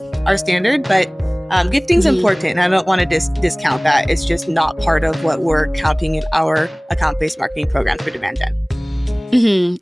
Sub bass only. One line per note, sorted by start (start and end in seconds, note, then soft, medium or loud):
2.99 3.47 A#1 loud
4.06 4.35 G#1 loud
4.64 4.69 G#1 soft
4.78 5.07 G#1 medium
5.50 5.79 F1 medium
5.85 6.32 D#1 loud
6.91 7.21 F1 loud
7.49 7.55 F1 soft
7.63 7.93 F1 loud
8.35 8.65 G#1 medium
8.71 9.18 A#1 loud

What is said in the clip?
our standard. But um, gifting's mm-hmm. important, and I don't want to dis- discount that. It's just not part of what we're counting in our account based marketing programs for demand gen. Mm-hmm.